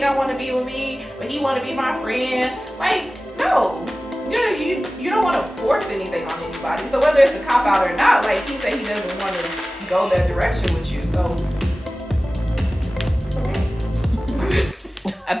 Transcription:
Already playing: A3 C4 E4 G4 A4 C5 D5 E5, riser
0.01 D4
0.25 D4
1.70 E4
1.94 E4
2.08 G4
2.43 A3 C4 A4 E5, kick, clap, closed hi-hat, riser
2.56 A4
2.67 A4, open hi-hat
2.80 closed hi-hat
2.91 kick, clap, closed hi-hat
3.05 closed hi-hat
3.15 open hi-hat
3.29 closed hi-hat
3.40 E4, kick, clap, closed hi-hat
3.64 open hi-hat
3.77 closed hi-hat
3.88 C4 E4 A4 C5, kick, clap, open hi-hat
4.01 closed hi-hat
4.12 E4, cross-stick, open hi-hat
4.26 E4, closed hi-hat
4.36 kick, clap, closed hi-hat
4.50 D4, closed hi-hat
4.60 D4, open hi-hat
4.74 closed hi-hat
4.85 kick, clap, closed hi-hat
4.98 closed hi-hat
5.09 open hi-hat
5.22 cross-stick, closed hi-hat
5.33 kick, clap, closed hi-hat
5.47 open hi-hat
5.57 C4 E4 A4 B4, open hi-hat
5.71 G4, cross-stick, closed hi-hat
5.82 kick, clap, closed hi-hat
5.95 closed hi-hat
6.06 open hi-hat
6.19 closed hi-hat
6.30 kick, clap, closed hi-hat
6.43 A4
6.54 A4, clap, open hi-hat
6.67 closed hi-hat
6.78 kick, clap, closed hi-hat
6.92 closed hi-hat
7.02 clap, open hi-hat
7.16 closed hi-hat
7.27 E4, kick, clap, closed hi-hat
7.51 clap, open hi-hat
7.64 D4, closed hi-hat
7.75 C4 D4 E4 A4 C5, kick, clap, open hi-hat
7.88 closed hi-hat
7.99 D4, clap, open hi-hat
8.13 closed hi-hat
8.23 kick, clap, closed hi-hat
8.37 clap, closed hi-hat
8.48 clap, open hi-hat
8.61 clap, closed hi-hat
8.72 kick, clap, closed hi-hat
8.85 clap, closed hi-hat
8.96 clap, open hi-hat
9.10 clap, closed hi-hat
9.20 kick, clap, closed hi-hat, reverse cymbal
9.27 clap
9.34 clap, open hi-hat
9.39 clap
9.45 E4, clap, open hi-hat
9.51 clap
9.58 C4 E4 A4 C5, clap, closed hi-hat
9.63 clap
9.82 snare
9.93 mid tom
10.06 mid tom
10.17 A1 A3 C4 G4 A4 E5, kick, closed hi-hat, impact, shaker
10.30 A4
10.40 A1 A4 E5, open hi-hat, shaker
10.55 closed hi-hat, shaker
10.65 G1, kick, snare, closed hi-hat, shaker
10.71 C5
10.79 closed hi-hat
10.90 open hi-hat, shaker
11.03 A1, closed hi-hat, shaker
11.14 E4, kick, closed hi-hat, shaker
11.27 G1, snare
11.38 open hi-hat, shaker
11.51 closed hi-hat, shaker
11.62 kick, snare, open hi-hat, shaker
11.86 E4, cross-stick, open hi-hat, shaker
12.00 E4, closed hi-hat, shaker
12.11 A1, kick, closed hi-hat, shaker
12.24 D4
12.35 A1 D4, open hi-hat, shaker
12.48 closed hi-hat, shaker
12.59 A1, kick, snare, closed hi-hat, shaker
12.72 kick, closed hi-hat
12.83 snare, open hi-hat, shaker
12.96 A1, cross-stick, closed hi-hat, shaker
13.07 kick, closed hi-hat, shaker
13.21 G1, open hi-hat
13.31 open hi-hat, shaker
13.45 G4, cross-stick, closed hi-hat, shaker
13.55 A1, kick, snare, closed hi-hat, shaker
13.69 A1
13.80 open hi-hat, shaker
13.93 A1, closed hi-hat, shaker
14.04 A1 D5, kick, closed hi-hat, shaker
14.17 A4
14.27 A1 A4 A5, open hi-hat, shaker
14.42 closed hi-hat, shaker
14.52 G1, kick, snare, closed hi-hat, shaker
14.66 closed hi-hat

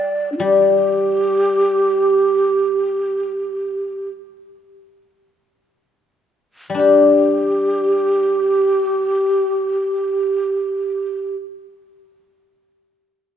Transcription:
Already playing: G3 D5
0.32 D4
0.37 G3 F4
0.43 G4
6.70 G3
6.74 D4
6.79 G4

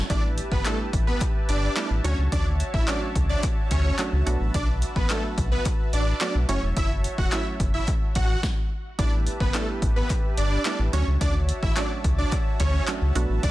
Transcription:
0.10 A1 G3 A3 B3 D4 E4 G4 B4 D5 E5, kick, closed hi-hat
0.38 closed hi-hat
0.52 G1 B3 B4, kick
0.65 G3 A3 B3 D4 E4 A4, clap, closed hi-hat
0.93 A1, kick, closed hi-hat
1.07 B3 B4
1.21 kick, clap, closed hi-hat
1.49 G1 D4 D5, closed hi-hat
1.76 G3 A3 B3 D4 E4 D5, clap, closed hi-hat
1.91 A1
2.04 D2 F#3 A3 C#4 D4 F#4 C#5, closed hi-hat
2.18 C#2
2.32 D2 D4 D5, kick, closed hi-hat
2.60 closed hi-hat
2.74 A1 E4 E5, kick
2.88 F#3 A3 C#4 D4 F#4 D5, clap, closed hi-hat
3.16 C#2, kick, closed hi-hat
3.29 D4 D5
3.43 kick, clap, closed hi-hat
3.71 D2 C#4 C#5, kick, closed hi-hat
3.99 F#3 A3 C#4 D4 F#4, clap, closed hi-hat
4.13 C#2
4.26 B1 F#3 A3 B3 D4 F#4 B4, closed hi-hat
4.40 A1
4.54 B1 D4 D5, kick, closed hi-hat
4.82 closed hi-hat
4.96 A1 B3 B4, kick
5.10 F#3 A3 B3 D4 F#4 A4, clap, closed hi-hat
5.38 B1, kick, closed hi-hat
5.52 B3 B4
5.65 kick, clap, closed hi-hat
5.93 A1 D4 D5, closed hi-hat
6.21 F#3 A3 B3 D4 F#4 D5, clap, closed hi-hat
6.35 B1
6.49 F#1 F#3 A3 C#4 E4 F#4 C#5 E5, closed hi-hat
6.63 E1
6.77 F#1 E4 E5, kick, closed hi-hat
7.04 closed hi-hat
7.18 E1 F#4 F#5, kick
7.32 F#3 A3 C#4 E4 F#4 E5, clap, closed hi-hat
7.60 F#1, kick, closed hi-hat
7.74 E4 E5
7.88 kick, clap, closed hi-hat
8.15 A1 F#4 F#5, kick, closed hi-hat
8.43 kick, snare
8.99 A1 G3 A3 B3 D4 E4 G4 B4 D5 E5 A5, kick, closed hi-hat
9.27 closed hi-hat
9.40 G1 B3 B4, kick
9.54 G3 A3 B3 D4 E4 A4, clap, closed hi-hat
9.82 A1, kick, closed hi-hat
9.96 B3 B4
10.10 kick, clap, closed hi-hat
10.37 G1 D4 D5, closed hi-hat
10.65 G3 A3 B3 D4 E4 D5, clap, closed hi-hat
10.79 A1
10.93 D2 F#3 A3 C#4 D4 F#4 C#5, closed hi-hat
11.07 C#2
11.21 D2 D4 D5, kick, closed hi-hat
11.49 closed hi-hat
11.63 A1 E4 E5, kick
11.76 F#3 A3 C#4 D4 F#4 D5, clap, closed hi-hat
12.04 C#2, kick, closed hi-hat
12.18 D4 D5
12.32 kick, clap, closed hi-hat
12.60 D2 C#4 C#5, kick, closed hi-hat
12.87 F#3 A3 C#4 D4 F#4, clap, closed hi-hat
13.02 C#2
13.15 B1 F#3 A3 B3 D4 F#4 B4, closed hi-hat
13.29 A1
13.43 B1 D4 D5, kick, closed hi-hat

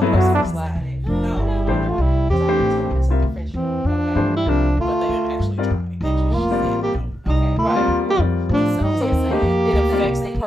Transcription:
Already playing: G2
0.01 F#3 B3 E4 A4 B4
0.13 F#2 F#4
0.34 D4
0.44 E2
0.75 C2
1.06 F1 F3 D4
1.36 G1 G3 E4
1.67 A1 E3 A3 D4 G4 C5
1.82 G3 E4
1.88 A3 F4
1.98 C2 G3 E4
2.29 E2 C4 G4
2.48 E3 A3 D4 G4 C5
2.60 A1
2.91 C2
3.10 G3 C4 F4 A#4 E5
3.22 D2
3.54 E2 E3 C4
3.84 F2 F3 D4
4.15 G2 E3 A3 D4 G4 C5
4.35 G3 E4
4.46 C2 F3 G3 C4 D4 F4 A#4 E5
4.77 D2 A3 F4
5.09 D2
5.39 G2
5.58 G3 C4 F4 A#4 D5
5.70 F2
6.01 C2 G3 D#4
6.31 F1 A#3 F4
6.51 G3 C4 F4 A#4 D5
6.63 A1
6.81 A#3 G4
6.94 A#1
7.14 muted upright bass stroke
7.26 C2 G3 D#4
7.56 D2 A#3 F4
7.75 G3 C4 F4 A#4 D5
7.88 D#2
8.05 A#3
8.10 G4
8.18 F2 G3 C4 F4 A#4 D5
8.49 A2 F3
8.53 D4
8.80 G2 G3 D#4
8.98 D#3
9.02 C4
9.12 D#2
9.28 A3 A#3 D4 G4 C5 D#5
9.33 G4
9.42 F2
9.73 D2
9.92 G3 C4 F4 A#4 D5
10.04 C2
10.23 muted upright bass stroke
10.35 A#1

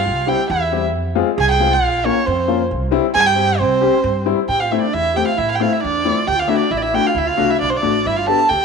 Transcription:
Already playing: F4 F5
0.06 C2
0.26 G3 C4 E4 G4 G5
0.50 E2 E4 E5
0.72 G3 C4 G4
0.94 F2
1.15 G#3 C4 F4
1.36 C2 G#4
1.40 G#5
1.51 G5
1.60 G#3 C4 F4
1.71 F4 F5
1.82 A#1
2.04 A#3 C#4 F4 C#5
2.26 F2 C4 C5
2.48 A#3 C#4 F4
2.71 C2
2.91 G3 C4 E4
3.14 G2 G#4 G#5
3.26 G4 G5
3.35 G3 C4 G4
3.59 C2 C4 C5
3.81 G3 C4 G4
4.04 G2
4.26 G3 C4 E4
4.48 A2 G4 G5
4.60 F4 F5
4.71 A3 C4 E4 E5
4.82 D4 D5
4.93 E2 E4 E5
5.14 A3 C4 G4 G5
5.25 F4 F5
5.36 A2 E4 E5
5.50 F5
5.55 G5
5.59 A3 C4 E4 F4 F5
5.70 E4 E5
5.82 E2 D4 D5
6.04 A3 C4 E4 F4
6.27 D2 G4 G5
6.36 F4 F5
6.48 A3 D4 E4 F#4 E5
6.58 D4 D5
6.71 A1 E4 E5
6.77 D5
6.82 E4 E5
6.94 A3 D4 F#4 G5
7.04 F4 F5
7.14 D2 E4 E5
7.26 F4 F5
7.37 C2 A3 D4 F#4
7.49 E4 E5
7.59 B1 D4 D5
7.69 C5
7.74 D4 D5
7.82 A1 A3 D4 F#4
8.06 G1 E4 E5
8.16 F4 F5
8.26 B3 D4 G4 A4 A5
8.48 D2 G4 G5

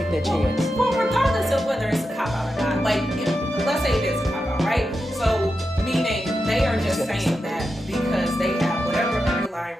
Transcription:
Already playing: F1 F4 C5 D5 C6
0.09 muted clean electric guitar stroke, high conga
0.24 G3 A3 D4, muted clean electric guitar stroke, closed hi-hat, muted conga
0.43 F4 A4 D5, kick, high conga
0.57 C5, muted clean electric guitar stroke, snare, closed hi-hat, muted conga
0.76 low conga
0.91 F4 A4 E5, muted fingered electric bass stroke, closed hi-hat, high conga
1.10 A1, muted clean electric guitar stroke, snare
1.23 F1 E5, muted clean electric guitar stroke, kick, closed hi-hat, muted conga, low conga
1.43 F4 A4 D5
1.58 muted clean electric guitar stroke, closed hi-hat, muted conga, high conga
1.76 A1, muted clean electric guitar stroke
1.92 muted clean electric guitar stroke, snare, closed hi-hat, muted conga
2.10 F4 A4 D5
2.25 A#1, muted clean electric guitar stroke, open hi-hat, low conga
2.43 muted clean electric guitar stroke
2.57 A1 G3 B3 C4 D4 G4 C5 D5 D6, closed hi-hat, muted conga
2.75 muted clean electric guitar stroke, high conga
2.92 muted clean electric guitar stroke, closed hi-hat
3.09 G4 C5 D5, closed hi-hat, high conga
3.24 D5, muted clean electric guitar stroke, snare, closed hi-hat, muted conga
3.41 low conga
3.57 G4 C5 E5, muted fingered electric bass stroke, closed hi-hat, muted conga, high conga
3.76 C2, muted clean electric guitar stroke, closed hi-hat
3.91 A1 G4 C5 D5, kick, closed hi-hat, muted conga, low conga
4.10 muted clean electric guitar stroke
4.25 G4 C5 D5, kick, closed hi-hat, muted conga, high conga
4.44 C2, muted clean electric guitar stroke
4.58 muted clean electric guitar stroke, snare, closed hi-hat, muted conga
4.77 G4 C5 D5, kick
4.91 F#1 A4 A5, muted clean electric guitar stroke, open hi-hat, muted conga, low conga
5.00 B4 B5
5.09 C5 C6, muted clean electric guitar stroke
5.16 D5 D6
5.24 F1 F4 A4 D5 E5 E6, kick, closed hi-hat, muted triangle
5.43 muted clean electric guitar stroke, high conga, muted triangle
5.58 muted clean electric guitar stroke, closed hi-hat, triangle
5.76 F4 A4 D5, kick, closed hi-hat, high conga, muted triangle
5.91 muted clean electric guitar stroke, snare, closed hi-hat, muted conga, muted triangle
6.10 low conga, muted triangle
6.25 G3 A3 D4 F4 A4 E5, muted fingered electric bass stroke, closed hi-hat, high conga, triangle
6.43 A1, muted clean electric guitar stroke, snare, closed hi-hat, muted triangle
6.59 F1, muted clean electric guitar stroke, kick, closed hi-hat, muted conga, low conga, muted triangle
6.77 F4 A4 D5, snare, muted triangle
6.92 muted clean electric guitar stroke, closed hi-hat, muted conga, high conga, triangle
7.10 A1, muted clean electric guitar stroke, muted triangle
7.25 muted clean electric guitar stroke, snare, closed hi-hat, muted conga, muted triangle
7.44 F4 A4 D5, muted triangle
7.59 G#1, muted clean electric guitar stroke, open hi-hat, muted conga, low conga, triangle
7.77 muted clean electric guitar stroke, muted triangle
7.92 G1 F3 A3 B3 F4 B4 D5 D6, closed hi-hat, muted triangle
8.11 muted clean electric guitar stroke, high conga, muted triangle
8.26 muted clean electric guitar stroke, closed hi-hat, muted conga, triangle
8.44 F4 B4 D5, high conga, muted triangle
8.60 muted clean electric guitar stroke, snare, closed hi-hat, muted triangle
8.78 low conga, muted triangle
8.93 D3 F3 B3 F4 B4 E5, muted fingered electric bass stroke, closed hi-hat, muted conga, high conga, triangle
9.11 B1, muted clean electric guitar stroke, closed hi-hat, muted triangle
9.26 D3 F3 A3 B3 F4, muted clean electric guitar stroke, kick, closed hi-hat, muted conga, low conga, muted triangle

